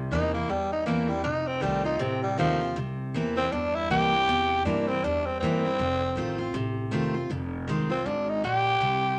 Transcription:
Already playing: steel-string acoustic guitar C3
0.11 upright bass E2, steel-string acoustic guitar E3 A#3 C4 E4, tenor saxophone D#4
0.34 tenor saxophone A#3, steel-string acoustic guitar C4 E4
0.49 upright bass E2, steel-string acoustic guitar G2, tenor saxophone G3
0.72 tenor saxophone D#4
0.86 upright bass E2, steel-string acoustic guitar E3 A#3 C4 E4, tenor saxophone A#3
1.08 tenor saxophone G3, steel-string acoustic guitar C4 E4
1.24 upright bass F1, steel-string acoustic guitar F2, tenor saxophone D#4
1.47 tenor saxophone C4
1.61 upright bass C2, steel-string acoustic guitar D#3 A3 C4 F4, tenor saxophone G3
1.84 steel-string acoustic guitar C4 F4, tenor saxophone D#4
1.99 upright bass A1, steel-string acoustic guitar C3, tenor saxophone C4
2.23 tenor saxophone G3
2.38 upright bass D#2, steel-string acoustic guitar D#3 A3 C4 F4, tenor saxophone F3
2.61 steel-string acoustic guitar C4 F4
2.76 upright bass C2, steel-string acoustic guitar C3
3.14 upright bass E2, steel-string acoustic guitar E3 A#3 C4 E4
3.36 tenor saxophone C4, steel-string acoustic guitar C4 E4
3.52 upright bass E2, steel-string acoustic guitar G2, tenor saxophone D4
3.75 tenor saxophone E4
3.90 upright bass C2, steel-string acoustic guitar E3 A#3 C4 E4, tenor saxophone G4
4.12 steel-string acoustic guitar C4 E4
4.28 upright bass E2, steel-string acoustic guitar C3
4.65 upright bass G2, steel-string acoustic guitar E3 A#3 C4 E4, tenor saxophone D4
4.88 tenor saxophone C4, steel-string acoustic guitar C4 E4
5.04 upright bass E2, steel-string acoustic guitar G2, tenor saxophone D4
5.26 tenor saxophone C4
5.40 upright bass G2, steel-string acoustic guitar E3 A#3 C4, tenor saxophone C4
5.44 steel-string acoustic guitar E4
5.65 steel-string acoustic guitar C4 E4
5.79 upright bass F1, steel-string acoustic guitar F2
6.15 upright bass A1, steel-string acoustic guitar D#3 A3 C4 F4
6.38 steel-string acoustic guitar C4 F4
6.54 upright bass A1, steel-string acoustic guitar C3
6.91 upright bass F1, steel-string acoustic guitar D#3 A3 C4 F4
7.14 steel-string acoustic guitar C4 F4
7.30 upright bass F1, steel-string acoustic guitar F2
7.67 upright bass C2, steel-string acoustic guitar D#3 G#3 C4 F4
7.89 tenor saxophone C4, steel-string acoustic guitar C4 F4
8.06 upright bass G#1, steel-string acoustic guitar G#2, tenor saxophone D4
8.29 tenor saxophone D#4
8.43 upright bass A#1, steel-string acoustic guitar A#2, tenor saxophone G4
8.81 upright bass C2, steel-string acoustic guitar C3

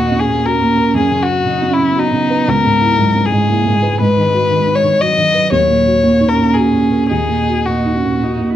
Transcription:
Already playing: felt piano D#2 A#2 F#4, cello D#4, violin F#4
0.11 felt piano C#4
0.20 cello C#4, violin G#4
0.28 felt piano A#2
0.45 felt piano F#4, violin A#4
0.61 felt piano A#2
0.78 felt piano A#4
0.94 felt piano F#2, violin G#4
1.11 felt piano C#3
1.23 violin F#4
1.28 felt piano F#4
1.45 felt piano C#3, cello D#4
1.62 felt piano C#4
1.70 cello C#4, violin E4
1.79 felt piano C#3
1.94 cello B3, felt piano F#4
1.99 violin D#4
2.12 felt piano C#3
2.30 felt piano B4
2.48 felt piano C#2, violin A#4
2.65 felt piano G#2
2.81 felt piano E4
2.98 felt piano G#2, cello F#3
3.15 felt piano C#4
3.24 cello G#3, violin G#4
3.32 felt piano G#2
3.49 cello A#3, felt piano E4
3.65 felt piano G#2
3.74 cello G#3
3.83 felt piano B4
4.00 felt piano G#2, violin B4
4.17 felt piano D#3
4.33 felt piano F#4
4.50 felt piano D#3
4.67 felt piano D#4
4.75 violin C#5
4.84 felt piano D#3
5.00 cello F#3, felt piano F#4, violin D#5
5.18 felt piano D#3
5.34 felt piano B4
5.52 felt piano D#2, violin C#5
5.68 felt piano A#2
5.86 felt piano F#4
6.03 felt piano A#2, cello A#3
6.20 felt piano D#4
6.29 cello C#4, violin A#4
6.38 felt piano A#2
6.54 felt piano F#4, violin G#4
6.73 felt piano A#2
6.91 felt piano A#4
7.09 felt piano D#2, cello D#4, violin G#4
7.28 felt piano A#2
7.48 felt piano F#4
7.65 felt piano A#2, cello D#4, violin F#4
7.86 felt piano D#4
7.95 cello C#4
8.05 felt piano A#2
8.22 cello D#4, felt piano F#4
8.40 felt piano A#2
8.50 cello E4

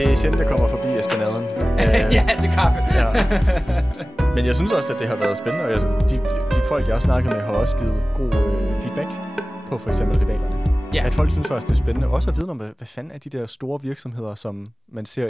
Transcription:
Already playing: soft synth lead C#5
0.03 fm bass F#1, string section F#3 A3 C#4 E4, grand piano A3 E4 F#4 G#4, kick, closed hi-hat
0.08 grand piano B4
0.15 grand piano C#5
0.32 cross-stick, closed hi-hat
0.58 kick, closed hi-hat
0.83 closed hi-hat
1.09 clap, closed hi-hat
1.36 closed hi-hat
1.56 grand piano B3 E4
1.60 fm bass E1, string section E3 G3 B3 D4 F#5, grand piano F#4 G4, soft synth lead E5, closed hi-hat
1.66 grand piano D5
1.86 kick, cross-stick, closed hi-hat
2.12 soft synth lead F#5, kick, closed hi-hat
2.38 fm bass E2, closed hi-hat
2.64 fm bass B1, kick, closed hi-hat
2.82 closed hi-hat
2.91 fm bass G1, kick
2.99 closed hi-hat
3.16 fm bass E1, clap, closed hi-hat
3.42 kick, closed hi-hat
3.68 fm bass B1, open hi-hat
3.94 closed hi-hat
4.19 fm bass C#2, string section C#3 E3 G#3 B3 D#4, grand piano E3 B3 D#4 B4, kick
4.70 grand piano C#5
5.22 grand piano E5, cross-stick
5.47 grand piano D#5
5.74 fm bass F1, string section F3 C4 G4, grand piano G3 G#3 D#4
6.00 kick
6.25 grand piano D5
6.51 grand piano C5, kick
6.78 fm bass F1
7.04 fm bass F2, kick
7.28 grand piano D#5, cross-stick
7.54 fm bass F1, grand piano D5
7.81 fm bass D#1
8.32 fm bass F#1, string section F#3 C#4 E4 A5, grand piano G#3 A3 E4 C#5, kick
9.38 cross-stick
9.88 fm bass E1, string section E3 G3 B3 D4 F#4, grand piano G3 D4 F#4
10.14 kick
10.66 kick
10.92 fm bass E1
11.18 fm bass E2, kick
11.45 cross-stick
11.69 fm bass C#2, kick
11.95 fm bass B1

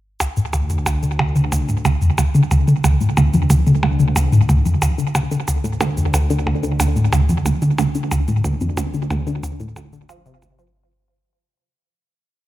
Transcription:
0.20 analog synth bass D2, synth arpeggio sound D2, percussion blips, shaker
0.37 synth arpeggio sound A2, shaker
0.53 synth arpeggio sound D2, percussion blips, shaker
0.70 synth arpeggio sound F2, shaker
0.86 synth arpeggio sound D2, percussion blips, shaker
1.03 synth arpeggio sound D3, shaker
1.19 synth arpeggio sound D2, percussion blips
1.36 synth arpeggio sound D3, shaker
1.52 synth arpeggio sound D2, percussion blips, shaker
1.69 synth arpeggio sound A2, shaker
1.85 synth arpeggio sound D2, percussion blips, shaker
2.02 synth arpeggio sound F2, shaker
2.18 synth arpeggio sound D2, percussion blips, shaker
2.35 synth arpeggio sound D3, shaker
2.51 synth arpeggio sound D2, percussion blips, shaker
2.68 synth arpeggio sound D3, shaker
2.84 synth arpeggio sound D2, percussion blips, shaker
3.01 synth arpeggio sound A2, shaker
3.17 synth arpeggio sound D2, percussion blips, shaker
3.34 synth arpeggio sound F2, shaker
3.50 synth arpeggio sound D2, percussion blips, shaker
3.67 synth arpeggio sound D3, shaker
3.83 synth arpeggio sound D2, percussion blips
4.00 synth arpeggio sound D3, shaker
4.16 synth arpeggio sound D2, percussion blips, shaker
4.32 synth arpeggio sound A2, shaker
4.49 synth arpeggio sound D2, percussion blips, shaker
4.65 synth arpeggio sound F2, shaker
4.82 synth arpeggio sound D2, percussion blips, shaker
4.98 synth arpeggio sound D3, shaker
5.15 synth arpeggio sound D2, percussion blips, shaker
5.31 synth arpeggio sound D3, shaker
5.48 synth arpeggio sound D2, analog synth bass D2, percussion blips, shaker
5.64 synth arpeggio sound A2, shaker
5.81 synth arpeggio sound D2, percussion blips, shaker
5.97 synth arpeggio sound F2, shaker
6.14 synth arpeggio sound D2, percussion blips, shaker
6.30 synth arpeggio sound D3, shaker
6.46 synth arpeggio sound D2, percussion blips
6.63 synth arpeggio sound D3, shaker
6.80 synth arpeggio sound D2, percussion blips, shaker
6.96 synth arpeggio sound A2, shaker
7.13 synth arpeggio sound D2, percussion blips, shaker
7.29 synth arpeggio sound F2, shaker
7.45 synth arpeggio sound D2, percussion blips, shaker
7.62 synth arpeggio sound D3, shaker
7.78 synth arpeggio sound D2, percussion blips, shaker
7.95 synth arpeggio sound D3, shaker
8.11 synth arpeggio sound D2, percussion blips, shaker
8.28 synth arpeggio sound A2, shaker
8.44 synth arpeggio sound D2, percussion blips, shaker
8.61 synth arpeggio sound F2, shaker
8.77 synth arpeggio sound D2, percussion blips, shaker
8.94 synth arpeggio sound D3, shaker
9.10 synth arpeggio sound D2, percussion blips, shaker
9.27 synth arpeggio sound D3, shaker
9.43 synth arpeggio sound D2, percussion blips, shaker
9.60 synth arpeggio sound A2, shaker
9.76 synth arpeggio sound D2, percussion blips, shaker
9.93 synth arpeggio sound D3, shaker
10.09 synth arpeggio sound F3, percussion blips, shaker
10.26 synth arpeggio sound C3, shaker
10.42 synth arpeggio sound D2, percussion blips, shaker
10.59 synth arpeggio sound F3, shaker

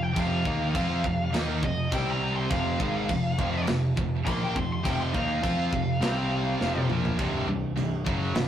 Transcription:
Already playing: picked electric bass F1, distorted electric guitar F2 C3
0.03 lead electric guitar G5
0.16 picked electric bass F1, distorted electric guitar F2 C3 F3, lead electric guitar F5, kick, crash
0.45 picked electric bass D#2, distorted electric guitar D#3 A#3 D#4, kick
0.75 picked electric bass F2, distorted electric guitar F3 C4 F4, kick, crash
1.04 picked electric bass F1, distorted electric guitar F2 C3, kick
1.33 picked electric bass D#2, distorted electric guitar D#3 A#3 D#4, snare, crash
1.63 picked electric bass F1, distorted electric guitar F2 C3, lead electric guitar D#5, kick
1.91 picked electric bass C2, distorted electric guitar C3 G3 C4, lead electric guitar G5, kick, crash
2.10 lead electric guitar A#5
2.36 lead electric guitar C6
2.50 picked electric bass F1, distorted electric guitar F2 C3 F3, lead electric guitar F5, kick, crash
2.80 picked electric bass G#1, distorted electric guitar G#2 D#3 G#3, kick
3.09 picked electric bass F1, distorted electric guitar F2 C3, kick, crash
3.38 picked electric bass F1, distorted electric guitar F2 C3 F3, kick
3.67 picked electric bass F1, distorted electric guitar F2 C3, snare, crash
3.96 picked electric bass F1, distorted electric guitar F2 C3, kick
4.25 picked electric bass A#1, distorted electric guitar A#2 F3 A#3, lead electric guitar C6, kick, crash
4.44 lead electric guitar G5
4.55 picked electric bass F1, distorted electric guitar F2 C3, lead electric guitar C6, kick
4.73 lead electric guitar C6
4.83 picked electric bass F1, distorted electric guitar F2 C3 F3, lead electric guitar G5, kick, crash
5.00 lead electric guitar C6
5.14 picked electric bass D#2, distorted electric guitar D#3 A#3 D#4, lead electric guitar F5, kick
5.43 picked electric bass F2, distorted electric guitar F3 C4 F4, kick, crash
5.72 picked electric bass F1, distorted electric guitar F2 C3, kick
6.00 picked electric bass C2, distorted electric guitar C3 G3 C4, snare, crash
6.59 picked electric bass F1, distorted electric guitar F2 C3 F3, snare
6.75 high tom
6.88 picked electric bass A#1, distorted electric guitar A#2 F3 A#3, mid tom
7.05 floor tom
7.18 picked electric bass C1, distorted electric guitar C2 G2 C3, kick, china
7.47 picked electric bass C1, distorted electric guitar C2 G2
7.76 picked electric bass C1, distorted electric guitar C2 G2, china
8.04 picked electric bass F#1, distorted electric guitar F#2 C#3 F#3, kick
8.34 picked electric bass C1, distorted electric guitar C2 G2, snare, china

